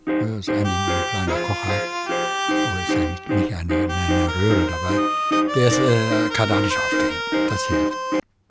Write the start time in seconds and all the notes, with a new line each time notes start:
0.07 D#4 G4 C5
0.47 D#4 G4 C5
0.65 G4
0.88 F4 G#4 C5
1.27 F4 G#4 C5
1.68 F4 G#4 C5
2.07 F4 G4 G#4
2.11 C5
2.48 D#4 G4 C5
2.67 muted clean electric guitar stroke
2.89 D#4 G4 C5
3.29 D#4 G4 C5
3.69 D#4 G4 C5
3.89 G4
4.08 D#4 G4 C5
4.28 A#4
4.49 D#4 G4 C5
4.68 C5
4.89 D#4 G4 C5
4.99 D#5
5.31 D#4 G4 C5 D#5
5.48 D5
5.70 D#4 A#4 C5
5.88 C5, muted clean electric guitar stroke
6.11 D#4 A#4 C5
6.30 A#4
6.51 D#4 A#4 C5
6.70 C5
6.92 D#4 A#4 C5
7.10 A#4
7.32 D#4 G4 C5
7.49 C5
7.72 D#4 G4 C5
7.91 C5
8.12 D#4 G4 C5